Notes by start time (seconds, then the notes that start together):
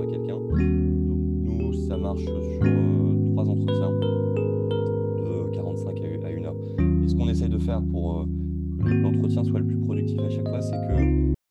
Already playing: A#2 A#3 C#4 E4 F#4 G#4 A4 A#4
0.50 D#2 D#3
0.54 G3 B3 C#4
0.60 F#4
1.60 G4
1.93 A4
2.27 B4
2.61 G#2 D#3 G#3 B3 C#4
2.66 F#4
3.68 B4
4.02 A#4
4.37 G#4
4.71 A#4
6.78 D#2 D#3 F#3 C#4 F4
8.81 G#2 D#3
8.86 A#3 C4
8.92 F#4
9.93 G#4
10.19 C5
10.46 D#5
10.73 F5
10.91 C#2
10.95 C#3 C4
10.99 D#4 F4